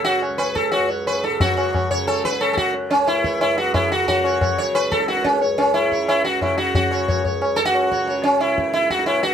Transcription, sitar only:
\new Staff \with { instrumentName = "Sitar" } { \time 4/4 \tempo 4 = 180 << { r8 cis''8 r4. cis''8 r4 | cis''8 cis''8 cis''8 r2 r8 | r4. cis''8 r2 | r8 cis''8 cis''8 r2 r8 |
cis''8 r4 cis''8 r2 | r8 cis''8 cis''8 cis''8 cis''8 r4 cis''8 | cis''8 r2. r8 | } \\ { fis'8 r8 b'8 a'8 fis'8 r8 b'8 a'8 | fis'4. cis''8 a'8 b'8 a'16. a'32 fis'8 | r8 cis'8 e'4 e'8 fis'8 e'8 fis'8 | fis'4. cis''8 b'8 a'8 fis'8 cis'8 |
r8 cis'8 e'4 e'8 fis'8 e'8 fis'8 | fis'4. r4 a'16 fis'4~ fis'16~ | fis'16 r16 cis'8 e'4 e'8 fis'8 e'8 fis'8 | } >> }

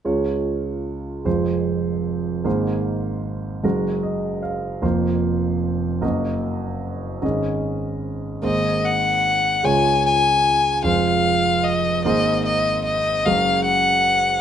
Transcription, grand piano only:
<<
  \new Staff \with { instrumentName = "Grand piano" } { \time 6/8 \key des \major \tempo 4. = 50 << { r2. | r2 ees''8 f''8 | r2. | r2. |
r2. | r2. | } \\ { <aes f' des''>4. <aes f' c''>4. | <bes aes' c''>4. <aes ges' bes'>4. | <bes f' c''>4. <bes ges' ees''>4. | <des' aes' ees''>4. <bes aes' c''>4. |
<aes f' des''>4 r8 <aes f' c''>4 r8 | <bes aes' c''>4 r8 <aes ges' bes'>4 r8 | } >> }
  \new Staff \with { instrumentName = "Grand piano" } { \clef bass \time 6/8 \key des \major <des, des>4. <f,, f,>4. | <aes,, aes,>4. <ges,, ges,>4. | <f,, f,>4. <ges,, ges,>4. | <aes,, aes,>4. <aes,, aes,>4. |
<des, des>4. <f,, f,>4. | <aes,, aes,>4. <ges,, ges,>4. | }
>>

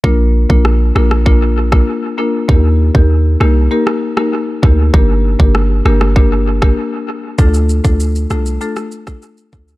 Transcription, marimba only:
\new Staff \with { instrumentName = "Marimba" } { \time 4/4 \key bes \major \tempo 4 = 98 <bes d' f' bes'>8. <bes d' f' bes'>8. <bes d' f' bes'>8 <bes d' f' bes'>8. <bes d' f' bes'>16 r8 <bes d' f' bes'>16 r16 | <bes ees' g' bes'>8. <bes ees' g' bes'>8. <bes ees' g' bes'>8 <bes ees' g' bes'>8. <bes ees' g' bes'>16 r8 <bes ees' g' bes'>16 r16 | <bes d' g' bes'>8. <bes d' g' bes'>8. <bes d' g' bes'>8 <bes d' g' bes'>8. <bes d' g' bes'>16 r4 | <a d' f' a'>8. <a d' f' a'>8. <a d' f' a'>8 <a d' f' a'>8. <a d' f' a'>16 r8 <a d' f' a'>16 r16 | }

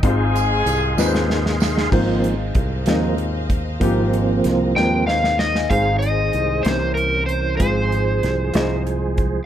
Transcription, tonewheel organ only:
\new Staff \with { instrumentName = "Tonewheel organ" } { \time 6/8 \key aes \major \tempo 4. = 63 <aes' ees'' f'' c'''>2. | <f bes c'>8 r4 <f bes c'>8 r4 | <f bes c'>4. <f bes c'>8 r4 | <ees aes aes' c''>4. <e des' bes'>4. |
<f aes aes'>2. | }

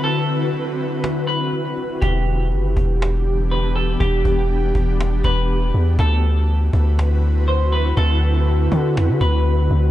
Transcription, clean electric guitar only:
\new Staff \with { instrumentName = "Clean electric guitar" } { \time 4/4 \key d \mixolydian \tempo 4 = 121 a'2~ a'8 b'4. | g'2. b'8 a'8 | g'2~ g'8 b'4. | a'2. c''8 b'8 |
a'2~ a'8 b'4. | }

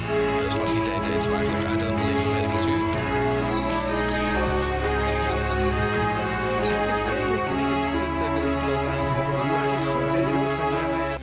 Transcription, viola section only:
\new Staff \with { instrumentName = "Viola section" } { \time 4/4 \key cis \minor \tempo 4 = 64 cis'8 e'8 cis'8 e'8 cis'8 e'8 cis'8 e'8 | dis'8 fis'8 dis'8 fis'8 dis'8 fis'8 dis'8 fis'8 | cis'8 e'8 cis'8 e'8 cis'8 e'8 cis'8 e'8 | }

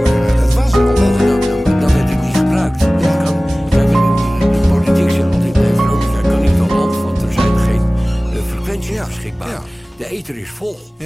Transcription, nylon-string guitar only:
\new Staff \with { instrumentName = "Nylon-string guitar" } { \clef bass \time 4/4 \key bes \minor \tempo 4 = 131 << { <des' aes' c''>4. <ces' f' aes'>4 <b f' aes'>4 <ges bes ees'>8~ | <ges bes ees'>4 <ges bes ees'>8 r8 <ees a cis'>8 <ees a cis'>4. | <f aes des'>4. <f aes des'>4 <f aes des'>4. | <f aes des'>4. <f aes des'>4 <f aes des'>4. |
<bes, f aes des'>1~ | <bes, f aes des'>1 | } \\ { bes2 g2 | c2 f,2 | bes,2 f,2 | bes,2 f,2 |
r1 | r1 | } >> }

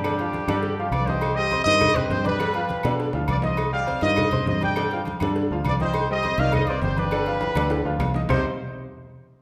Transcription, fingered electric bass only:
\new Staff \with { instrumentName = "Fingered electric bass" } { \clef bass \time 4/4 \key c \minor \tempo 4 = 203 g,4. g,4. c,4~ | c,4. g,4. g,4~ | g,4. b,4 d,8 c,4~ | c,4. g,4. g,4~ |
g,4. g,4 d,8 c,4~ | c,4. c,4. g,,4~ | g,,4. d,4 d,8 c,4 | c,8 r2. r8 | }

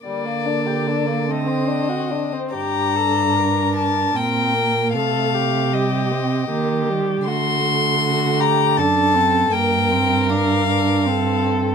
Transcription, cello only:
\new Staff \with { instrumentName = "Cello" } { \clef bass \time 3/4 \key g \minor \tempo 4 = 78 d2~ d8. r16 | g,2 bes,4 | c2 ees4 | d2 fis,4 |
g,2. | }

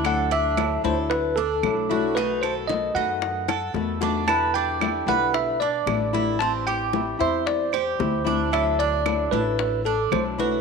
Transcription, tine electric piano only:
\new Staff \with { instrumentName = "Tine electric piano" } { \time 4/4 \key d \mixolydian \tempo 4 = 113 fis''8 e''4 c''8 b'8 a'4. | b'8 c''8 dis''8 fis''4. r4 | a''8 g''4 fis''8 e''8 d''4. | a''8 g''4 e''8 d''8 c''4. |
e''8 d''4 b'4 a'8 c''8 b'8 | }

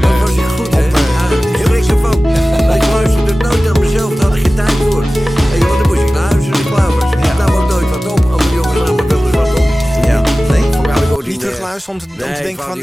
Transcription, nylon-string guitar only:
\new Staff \with { instrumentName = "Nylon-string guitar" } { \time 4/4 \key b \mixolydian \tempo 4 = 129 b'8. cis''4. b'8 a'16 gis'8 fis'8 | gis'8. e'4. a'8 gis'8. a'8 | gis'8. a'4. gis'8 fis'16 a'4 | b'8. gis'4. cis''8 b'8. cis''8 |
b'8. cis''4. b'8 a'16 gis'8 fis'8 | gis'8. e'4. a'8 gis'8. a'8 | }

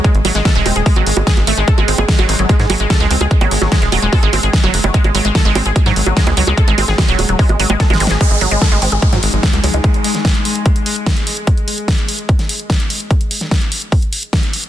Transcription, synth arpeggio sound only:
\new Staff \with { instrumentName = "Synth arpeggio sound" } { \clef bass \time 4/4 \tempo 4 = 147 gis16 r16 fis16 gis16 a'16 gis16 bis16 gis'16 gis16 fis16 r8 gis'16 r16 a16 gis16 | a'16 gis16 bis16 gis'16 r16 fis16 r16 fis16 gis16 gis16 fis16 gis16 a'16 gis16 bis16 gis'16 | r16 fis16 r16 fis16 gis16 gis16 fis16 gis16 a'16 gis16 bis16 gis'16 r16 fis16 r16 fis16 | gis16 gis16 fis16 gis16 a'16 gis16 bis16 gis'16 r16 fis16 r16 fis16 gis16 gis16 fis16 gis16 |
a'16 gis16 bis16 gis'16 r16 fis16 r16 fis16 gis16 gis16 fis16 gis16 a'16 gis16 bis16 gis'16 | gis16 gis16 fis16 gis16 a'16 gis16 bis16 gis'16 r16 fis16 r16 fis16 gis16 gis16 fis16 gis16 | r1 | r1 |
r1 | }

